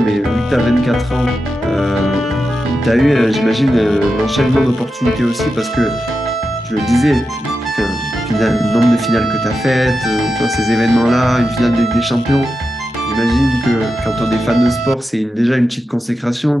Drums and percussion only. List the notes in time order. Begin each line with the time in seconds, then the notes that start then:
0.08 bombo rim, short guiro
0.24 bombo low, bombo rim, cowbell, low conga, long guiro
0.59 bombo rim, high conga, short guiro
0.76 bombo rim, high conga, short guiro
0.93 bombo low, bombo rim, cowbell, low conga, long guiro
1.27 bombo rim, high conga, low conga, low timbale, short guiro
1.45 bombo rim, short guiro
1.62 bombo low, bombo rim, cowbell, low conga, long guiro
1.96 bombo rim, high conga, short guiro
2.13 bombo rim, short guiro
2.30 bombo low, bombo rim, cowbell, low conga, long guiro
2.65 bombo rim, high conga, low conga, short guiro
2.82 bombo rim, short guiro
2.99 bombo low, bombo rim, cowbell, long guiro
3.33 bombo rim, high conga, short guiro
3.50 bombo rim, high conga, short guiro
3.67 bombo low, bombo rim, cowbell, low conga, long guiro
4.02 bombo rim, high conga, low timbale, short guiro
4.19 bombo rim, short guiro
4.35 bombo low, high conga, high timbale, long guiro
4.53 bombo low, high conga, high timbale, long guiro
5.05 bombo low, high conga, high timbale, long guiro
5.39 bombo low, high conga, high timbale, long guiro
5.74 bombo low, bombo rim, high conga, high timbale
5.91 high conga
6.08 bombo rim, high conga, high timbale, short guiro
6.25 bombo rim, high timbale, short guiro
6.43 bombo low, bombo rim, high timbale, long guiro
6.60 high conga
6.77 bombo rim, high conga, high timbale, short guiro
6.93 bombo rim, high conga, high timbale, short guiro
7.11 bombo low, bombo rim, high conga, high timbale, long guiro
7.44 bombo rim, high conga, high timbale, short guiro
7.62 bombo rim, high timbale, short guiro
7.78 bombo low, bombo rim, high timbale, long guiro
7.97 high conga
8.13 bombo rim, high conga, high timbale, low timbale, short guiro
8.30 bombo rim, high timbale, short guiro
8.47 bombo low, bombo rim, high conga, high timbale, long guiro
8.65 high conga
8.81 bombo rim, high conga, high timbale, short guiro
8.99 bombo rim, high timbale, short guiro
9.16 bombo low, bombo rim, high timbale, long guiro
9.33 high conga
9.50 bombo rim, high conga, high timbale, short guiro
9.67 bombo rim, high conga, high timbale, short guiro
9.84 bombo low, bombo rim, high conga, high timbale, long guiro
10.01 high conga
10.19 bombo rim, high conga, high timbale, short guiro
10.36 bombo rim, high timbale, short guiro
10.53 bombo low, bombo rim, high timbale, long guiro
10.71 high conga
10.88 bombo rim, high conga, high timbale, low timbale, short guiro
11.05 bombo rim, high timbale, short guiro
11.23 bombo low, bombo rim, high timbale, long guiro
11.40 high conga
11.57 bombo rim, high conga, high timbale, short guiro
11.73 bombo rim, high timbale, short guiro
11.91 bombo low, bombo rim, high timbale, long guiro
12.10 high conga
12.25 bombo rim, high conga, high timbale, short guiro
12.43 bombo rim, high conga, high timbale, short guiro
12.60 bombo low, bombo rim, high conga, high timbale, long guiro
12.94 bombo rim, high conga, high timbale, short guiro
13.11 bombo rim, high timbale, short guiro
13.29 bombo low, bombo rim, high timbale, long guiro
13.47 high conga
13.63 bombo rim, high conga, high timbale, short guiro
13.80 bombo rim, high conga, high timbale, short guiro
13.97 bombo low, bombo rim, high conga, high timbale, long guiro
14.15 high conga
14.32 bombo rim, high conga, high timbale, short guiro
14.49 bombo rim, high timbale, short guiro
14.66 bombo low, bombo rim, high timbale, long guiro
14.84 high conga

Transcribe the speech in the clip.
mais vu que tu as 24 ans, euh, tu as eu, j'imagine, un enchaînement d'opportunités aussi parce que je le disais, enfin, final, nombre de finales que tu as faites, euh, ces événements-là, une finale de des Champions, j'imagine que quand on est fan de sport, c'est déjà une petite consécration.